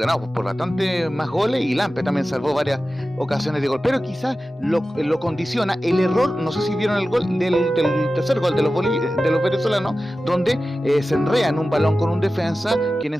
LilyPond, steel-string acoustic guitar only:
\new Staff \with { instrumentName = "Steel-string acoustic guitar" } { \time 4/4 \key b \major \tempo 4 = 92 << { r8 fis'4 ais'8 fis'4. dis'8 | r8 fis'4 dis''8 fis'4. bis8 | fis'4 dis'8 dis'8 dis'8 fis'4 gis'8 | fis'4 fis'8 fis'8 bis8 fis'4 bis'8 |
e'4 e'8 e'8 b8 e'4 e'8 | } \\ { b,4 fis4 b,4 fis4 | bis,4 gis4 bis,4 gis4 | b,4 fis4 b,4 fis4 | bis,4 gis4 bis,4 gis4 |
cis4 gis4 gis,4 gis4 | } >> }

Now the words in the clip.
ganar por bastante más goles y Lampe también salvó varias ocasiones de gol. Pero quizás lo, condiciona el error, no sé si vieron el gol del, tercer gol de los, de los venezolanos, donde eh, se enrea en un balón con un defensa, quien